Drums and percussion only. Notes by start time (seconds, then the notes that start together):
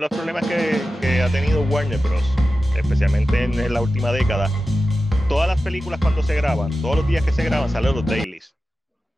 0.11 snare
0.42 snare
0.57 snare
0.72 snare
1.02 crash
1.26 closed hi-hat
1.47 kick, cross-stick, closed hi-hat
1.71 closed hi-hat
1.92 closed hi-hat
2.04 cross-stick
2.16 cross-stick, closed hi-hat
2.38 kick, cross-stick, closed hi-hat
2.62 closed hi-hat
2.84 closed hi-hat
3.07 closed hi-hat
3.29 kick, cross-stick, closed hi-hat
3.53 closed hi-hat
3.74 closed hi-hat
3.99 closed hi-hat
4.20 kick, cross-stick, closed hi-hat
4.45 closed hi-hat
4.66 closed hi-hat
4.90 closed hi-hat
5.12 kick, cross-stick, closed hi-hat
5.35 closed hi-hat
5.57 closed hi-hat
5.81 closed hi-hat
6.02 kick, cross-stick, closed hi-hat
6.26 closed hi-hat
6.48 closed hi-hat
6.71 closed hi-hat
6.93 kick, cross-stick, closed hi-hat
7.16 closed hi-hat
7.38 snare
7.50 snare
7.83 kick
8.07 snare
8.18 snare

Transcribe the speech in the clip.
los problemas que, ha tenido Warner Bros., especialmente en, la última década, todas las películas cuando se graban, todos los días que se graban, salen los dailies.